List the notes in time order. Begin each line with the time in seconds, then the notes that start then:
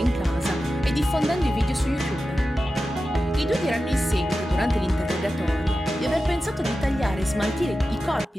Already playing: C#2 E4 B4 C#5 B5
0.06 C#3 E3 B3 C#4 G#4, kick, closed hi-hat
0.25 C#2 B3 C#4 G#4, kick, clap, closed hi-hat
0.43 C#2 E3 B3 C#4 G#4, snare, clap, closed hi-hat
0.64 C#2 B3 C#4 G#4, closed hi-hat
0.83 C#2 C#3 E3 B3 C#4 G#4, kick, closed hi-hat
1.03 C#2 B3 C#4 G#4, kick, closed hi-hat
1.22 C#2 E3 B3 C#4 G#4, snare, clap, closed hi-hat
1.42 B1 B3 C#4 G#4, kick, closed hi-hat
1.61 C#2 C#3 E3 B3 C#4 G#4, kick, closed hi-hat
1.79 C#2 C#4 G#4, kick, clap, closed hi-hat
1.84 B3
1.99 C#2 E3 B3 C#4 G#4, snare, clap, closed hi-hat
2.18 C#2 B3 C#4 G#4, closed hi-hat
2.38 C#2 C#3 E3 B3 C#4 G#4, kick, closed hi-hat
2.57 C#2 B3 C#4 F#4 G#4 E5, kick, closed hi-hat
2.67 G#4
2.76 C#2 E3 B3 C#4 G#4 G#5, snare, clap, closed hi-hat
2.95 D#2 B3 C#4 F#4 G#4 F#5, closed hi-hat
3.05 G#4
3.14 E2 E3 B3 D#4 E4 G#4 D#5, kick, closed hi-hat
3.34 E2 B3 D#4 G#4, kick, clap, closed hi-hat
3.53 E2 E3 B3 D#4 G#4, snare, clap, closed hi-hat
3.73 E2 B3 D#4 G#4, closed hi-hat
3.93 E2 E3 B3 D#4 G#4, kick, closed hi-hat
4.12 E2 B3 D#4 G#4, kick, closed hi-hat
4.30 E2 E3 B3 D#4, snare, clap, closed hi-hat
4.35 G#4
4.51 D#2 B3 D#4 G#4, kick, closed hi-hat
4.70 E2 E3 B3 D#4 G#4, kick, closed hi-hat
4.89 E2 B3 D#4 G#4, kick, clap, closed hi-hat
5.08 E2 E3 B3 D#4 G#4, snare, clap, closed hi-hat
5.28 E2 B3 C#4 D#4 G#4, closed hi-hat
5.38 D#4
5.48 E2 E3 B3 D#4 G#4, kick, closed hi-hat
5.67 E2 B3 D#4 G#4 G#5, kick, closed hi-hat
5.86 E2 E3 B3 D#4 G#4 D#5, snare, clap, closed hi-hat
6.06 B1 B3 D#4 F#4 G#4 E5, open hi-hat
6.16 G#4
6.25 C#2 C#3 E3 C#4 E4 G#4, kick, closed hi-hat
6.44 C#2 G#3 C#4 E4 G#4, closed hi-hat
6.64 C#2 C#3 E3 C#4 E4 G#4, snare, closed hi-hat
6.83 C#2 G#3 C#4 E4 G#4, kick, closed hi-hat
7.02 C#2 E3 C#4 E4 G#4, kick, closed hi-hat
7.22 C#2 G#3 C#4 E4 G#4, kick, closed hi-hat
7.42 C#2 C#3 E3 C#4 E4 G#4, snare, closed hi-hat
7.61 B1 G#3 C#4 E4 G#4, closed hi-hat
7.80 C#2 C#3 E3 C#4 E4 G#4, kick, closed hi-hat
8.00 C#2 G#3 C#4 E4 G#4, closed hi-hat
8.19 C#2 C#3 E3 C#4, snare, closed hi-hat